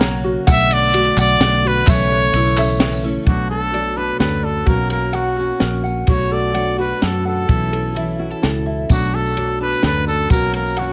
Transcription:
Already playing: fingered electric bass B1, tonewheel organ C#3 F#3 A#3, ukulele F#4 F#5, trumpet A#4
0.00 steel-string acoustic guitar F#3 A#3 C#4 F#4, ukulele C#5, snare, ride
0.24 ukulele F#4
0.47 fingered electric bass B1, steel-string acoustic guitar B2 F#3 A3 D4 F#4, tonewheel organ D3 A3, trumpet E5, ukulele F#5, kick, clap, ride, tambourine
0.70 ukulele D5, trumpet D5, ride
0.83 tambourine
0.94 steel-string acoustic guitar F#3 A3 D4 F#4, ukulele F#4, clap, ride
1.05 clap
1.17 fingered electric bass B1, trumpet D5, ukulele F#5, clap, tambourine
1.40 fingered electric bass B1, steel-string acoustic guitar F#3 A3 D4 F#4, ukulele D5, snare, ride
1.65 steel-string acoustic guitar A3 D4 F#4, ukulele F#4, trumpet B4
1.85 fingered electric bass B1, steel-string acoustic guitar B2 E3 A3 C#4 A4, tonewheel organ C#3 E3 A3, ukulele E5, kick, clap, ride, tambourine
1.90 trumpet C#5
2.12 ukulele C#5
2.33 fingered electric bass B1, steel-string acoustic guitar E3 A3 C#4 A4, ukulele E4, clap, ride, tambourine
2.47 tambourine
2.57 steel-string acoustic guitar A3 C#4 A4, ukulele E5, clap, tambourine
2.69 clap, tambourine
2.80 steel-string acoustic guitar E3 A3 C#4 A4, ukulele C#5, snare, ride
2.92 clap, tambourine
3.03 steel-string acoustic guitar A3 C#4 A4, ukulele E4
3.26 fingered electric bass B1, steel-string acoustic guitar B2 F#3 A3 D4, ukulele D4, trumpet F#4, kick, ride
3.50 steel-string acoustic guitar A3, trumpet A4, ukulele A4
3.74 steel-string acoustic guitar F#3 D4, ukulele D5, ride
3.97 ukulele D4, steel-string acoustic guitar A4, trumpet B4
4.20 fingered electric bass D2, steel-string acoustic guitar F#2, ukulele A4, trumpet B4, snare, ride
4.43 steel-string acoustic guitar D4, trumpet A4, ukulele D5
4.66 fingered electric bass B1, steel-string acoustic guitar B2 F#3 A#3 C#4, ukulele F#4, trumpet A#4, kick, ride
4.89 steel-string acoustic guitar A#3, ukulele A#4, trumpet A#4, ride
5.13 steel-string acoustic guitar F#3 C#4, trumpet F#4, ukulele F#5, ride
5.36 steel-string acoustic guitar C#4, ukulele F#4
5.60 fingered electric bass A#1, ukulele A#4, snare, ride
5.84 steel-string acoustic guitar C#4, ukulele F#5
6.07 fingered electric bass B1, steel-string acoustic guitar B2 F#3 A3 D4, ukulele F#4, trumpet C#5, kick, ride
6.11 steel-string acoustic guitar F#4
6.31 steel-string acoustic guitar A3, ukulele A4, trumpet D5
6.54 steel-string acoustic guitar F#3 D4, ukulele F#5, ride
6.78 steel-string acoustic guitar F#4, ukulele F#4, trumpet B4
7.02 fingered electric bass F#2, steel-string acoustic guitar B2, ukulele A4, trumpet A4, snare, ride
7.25 steel-string acoustic guitar D4, trumpet A4, ukulele F#5
7.48 fingered electric bass B1, steel-string acoustic guitar B2 E3 C#4 E4, ukulele E4, kick, ride
7.72 steel-string acoustic guitar C#4, ukulele A4, ride
7.95 steel-string acoustic guitar E3 E4, ukulele E5, ride
8.19 ukulele E4, steel-string acoustic guitar F#4
8.31 steel-string acoustic guitar A4
8.42 fingered electric bass C#2, steel-string acoustic guitar B2, ukulele A4, snare, ride
8.66 steel-string acoustic guitar E4, ukulele E5
8.89 fingered electric bass B1, steel-string acoustic guitar B2 F#3 A3 D4, ukulele D4, trumpet F#4, kick, ride, tambourine
9.14 steel-string acoustic guitar A3, ukulele A4, trumpet A4
9.26 tambourine
9.37 steel-string acoustic guitar F#3 D4, ukulele D5, ride
9.60 ukulele D4, steel-string acoustic guitar A4, trumpet B4
9.73 tambourine
9.83 fingered electric bass D2, steel-string acoustic guitar F#2, ukulele A4, trumpet B4, snare, ride
10.07 steel-string acoustic guitar D4, trumpet A4, ukulele D5, tambourine
10.30 fingered electric bass B1, steel-string acoustic guitar B2 F#3 A#3, ukulele F#4, trumpet A#4, kick, ride, tambourine
10.34 steel-string acoustic guitar C#4
10.53 steel-string acoustic guitar A#3, ukulele A#4, trumpet A#4, ride
10.67 tambourine
10.77 steel-string acoustic guitar F#3, trumpet F#4, ukulele F#5, ride
10.81 steel-string acoustic guitar C#4

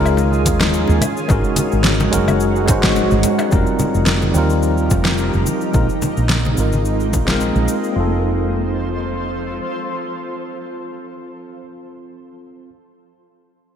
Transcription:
Already playing: fretless electric bass C#2, ambient pad D#3 C#4 F4 G#4, tine electric piano G#3 C#4 D#4 F4 A#4
0.06 cabasa, low woodblock
0.17 high bongo, cabasa
0.33 cabasa
0.46 fretless electric bass D#2, kick, closed hi-hat, low conga, cabasa
0.61 snare, high bongo, cabasa
0.74 cabasa
0.88 fretless electric bass D#2, high bongo, cabasa
1.01 ambient pad G#3 F#4, closed hi-hat, high conga, low conga, cabasa, low woodblock
1.17 cabasa
1.28 fretless electric bass G#1, tine electric piano G#3 C#4 D#4 F#4 A#4, kick, high bongo, cabasa
1.44 cabasa
1.56 closed hi-hat, high bongo, high conga, low conga, cabasa
1.72 fretless electric bass G#1, cabasa
1.84 snare, cabasa
2.00 high bongo, high conga, cabasa
2.11 fretless electric bass F#1, tine electric piano G#3 C#4 D#4 F#4 A#4, kick, closed hi-hat, cabasa
2.28 high bongo, high conga, cabasa, low woodblock
2.40 cabasa
2.56 cabasa
2.65 fretless electric bass G#1, tine electric piano G#3 C#4 D#4, kick, closed hi-hat, high bongo, low conga, cabasa
2.70 tine electric piano F#4 C5
2.83 kick, snare, cabasa
2.96 high bongo, cabasa
3.11 fretless electric bass G#1, cabasa
3.23 closed hi-hat, low conga, cabasa
3.39 high bongo, cabasa, low woodblock
3.49 fretless electric bass F1, ambient pad F3 D#4 G4 A#4, tine electric piano G3 C4 D#4, kick, cabasa
3.54 tine electric piano F4 A#4
3.67 cabasa
3.79 high conga, low conga, cabasa
3.95 fretless electric bass F1, cabasa
4.06 snare, cabasa
4.22 high conga, cabasa
4.32 fretless electric bass D#2, tine electric piano G3 C4 D#4, cabasa
4.37 tine electric piano F4 A#4
4.50 cabasa
4.63 cabasa
4.78 cabasa
4.90 fretless electric bass F1, kick, low conga, cabasa
5.05 snare, cabasa
5.18 cabasa
5.33 fretless electric bass F1, cabasa
5.46 high conga, cabasa
5.61 cabasa
5.73 fretless electric bass A#1, tine electric piano G#3 C4 D#4 F4 A#4, ambient pad G#3 A#3, kick, cabasa
5.89 cabasa
6.02 high conga, low conga, cabasa
6.17 fretless electric bass A#1, cabasa
6.29 snare, cabasa
6.45 high conga, cabasa
6.54 fretless electric bass G#1, tine electric piano G#3 C4 D#4, cabasa
6.58 tine electric piano F4 A#4
6.72 high conga, cabasa
6.85 cabasa
7.00 cabasa
7.13 fretless electric bass A#1, kick, low conga, cabasa
7.25 tine electric piano G#3 C4 D#4, snare, cabasa
7.30 tine electric piano F4 A#4
7.40 cabasa
7.56 fretless electric bass A#1, cabasa
7.68 cabasa
7.84 cabasa
7.92 tine electric piano C4
7.96 fretless electric bass F1, ambient pad F3 F4 A4 C5, tine electric piano F4
8.00 tine electric piano A4

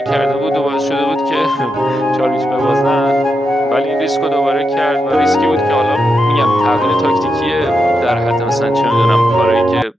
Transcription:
0.06 bassoon C#3, lute G#3 C#4 G#4, flute F5
0.10 lute C#3
0.51 flute F#5
0.73 flute A#5
0.92 flute G#5
1.15 flute A#5
1.35 flute C6
1.58 flute G#5
1.74 lute G#3 D#4 G#4, flute A#5
1.78 bassoon C3, lute C3
2.00 flute G#5
2.20 flute F5
2.42 flute F#5
2.59 bassoon C#3, lute C#4 F4 G#4, flute G#5
2.63 lute C#3
2.84 flute A#5
3.03 flute F5
3.24 flute G#5
3.45 flute F#5
3.67 flute F5
3.87 flute D#5
4.08 flute F#5
4.29 flute F5
4.51 flute F#5
4.71 flute G#5
4.94 flute F5
5.10 lute A#3 D#4 A#4, flute F#5
5.15 lute F#2, bassoon F#2
5.34 flute A#5
5.54 bassoon G#2, lute G#2, flute G#5
5.96 lute A#2, bassoon A#2, flute A#5
6.18 flute C6
6.38 bassoon G#2, lute G#2, flute C#6
6.61 flute A#5
6.77 lute G#3 D#4 C5
6.82 bassoon F#2, lute F#2, flute C6
7.03 flute A#5
7.22 bassoon D#2, lute D#2, flute G#5
7.61 lute G#3 C#4 C#5, flute F5
7.66 bassoon F2, lute F2
8.07 lute A#2, bassoon A#2, flute F#5
8.30 flute A#5
8.48 bassoon C#3, lute C#3, flute G#5
8.71 flute A#5
8.91 lute A#2, bassoon A#2, flute C6
9.29 lute A#3 C#4 C#5, flute A#5
9.34 bassoon F#2, lute F#2
9.55 flute G#5
9.75 bassoon A#2, lute A#2, flute F#5

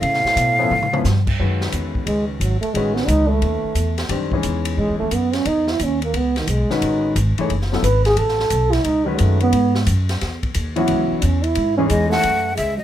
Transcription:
0.00 trombone A2, upright bass C#3, flute F5, ride
0.14 snare
0.24 muted upright bass stroke, snare
0.36 upright bass B2, hi-hat pedal, ride
0.59 grand piano F3 B3 C#4 E4 A4
0.71 upright bass A2, mid tom
0.82 mid tom
0.93 grand piano F3 B3 C#4 E4 B4, mid tom
1.05 upright bass G2, snare, hi-hat pedal
1.27 kick, crash
1.39 upright bass F#2, grand piano D#3 G#3 C#4 F#4 B4
1.61 snare
1.72 upright bass E2, hi-hat pedal, ride
1.95 kick
2.06 upright bass C#2, trombone G#3, ride
2.28 trombone C#3
2.40 upright bass G#1, trombone F#3, hi-hat pedal, ride
2.61 trombone A3, ride
2.74 upright bass A1, grand piano D#3 C#4 F#4 G#4 B4, trombone G#3, ride
2.94 trombone B3, snare
3.06 upright bass C#2, trombone D#4, hi-hat pedal, ride
3.28 trombone A3
3.42 upright bass D#2, ride
3.64 muted upright bass stroke
3.75 upright bass E2, hi-hat pedal, ride
3.98 snare, ride
4.09 upright bass F#2, grand piano D#3 G3 C4 D4 G4, ride
4.32 grand piano E3 G#3 C#4 D#4 G#4, kick
4.43 upright bass E2, hi-hat pedal, ride
4.65 ride
4.77 upright bass G#2, trombone G#3
4.89 upright bass E2
4.99 upright bass D#2, trombone A3
5.11 upright bass F#2, trombone B3, hi-hat pedal, ride
5.33 trombone C#4, snare, ride
5.45 upright bass E2, trombone D#4, ride
5.67 trombone E4, snare
5.79 upright bass D#2, hi-hat pedal, ride
5.84 trombone C#4
6.02 trombone A#3, ride
6.13 upright bass C#2, trombone B3, ride
6.36 trombone D#3, snare, ride
6.47 upright bass B1, trombone G#3, hi-hat pedal, ride
6.70 grand piano D#3 G#3 C#4 F#4 B4, trombone D#4, snare
6.81 upright bass A1, ride
7.16 upright bass G#1, hi-hat pedal, ride
7.38 grand piano E3 A3 D#4 G#4 C#5, muted upright bass stroke, ride
7.49 upright bass F#1, ride
7.62 snare
7.72 grand piano C#3 F#3 B3 E4 A4, snare
7.83 upright bass G#1, trombone B4, hi-hat pedal, ride
8.05 trombone G#4, snare, ride
8.17 upright bass A1, trombone A4, ride
8.28 snare
8.40 snare
8.50 upright bass B1, hi-hat pedal, ride
8.72 trombone E4, snare, ride
8.84 upright bass C#2, trombone D#4, ride
9.06 grand piano D#3 G#3 C#4 F#4 B4, trombone F#3
9.19 upright bass F#2, trombone A3, hi-hat pedal, ride
9.40 trombone B3, ride
9.53 upright bass G#2, ride
9.75 snare
9.87 upright bass F#2, hi-hat pedal, ride
10.09 snare, ride
10.21 upright bass E2, snare, ride
10.43 kick, ride
10.54 upright bass D#2, hi-hat pedal, ride
10.76 grand piano E3 F#3 B3 C#4 F#4, trombone E4, ride
10.88 upright bass C#2, ride
11.11 muted upright bass stroke
11.22 upright bass E2, trombone C#4, hi-hat pedal, ride
11.43 trombone E4, ride
11.55 upright bass G#2, ride
11.78 grand piano E3 G#3 C#4 D#4 G#4, trombone C#4
11.89 upright bass E2, trombone G#3, flute D#5, hi-hat pedal, ride
12.10 trombone A3, flute F#5, snare
12.23 upright bass F#2, ride
12.55 upright bass C#2, trombone G#3, flute E5, hi-hat pedal, ride
12.78 trombone F#3, flute D#5

